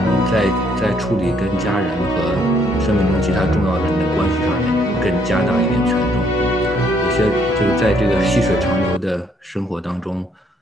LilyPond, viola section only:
\new Staff \with { instrumentName = "Viola section" } { \time 3/4 \key b \major \tempo 4 = 162 <fis b>2~ <fis b>8 r8 | fis8. cis'16 dis'8. e'16 dis'8. cis'16 | ais8. gis16 fis2 | fis8. cis'16 dis'8. e'16 dis'8. cis'16 |
b8. gis16 fis4 gis8 ais8 | \key b \minor b4. fis'4. | g'4. fis'8 e'8 b8 | fis8. cis'16 d'8. e'16 cis'4 | }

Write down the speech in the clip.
在在处理跟家人和生命中其他重要人的关系上面，更加大一点权重。有些就是在这个细水长流的生活当中，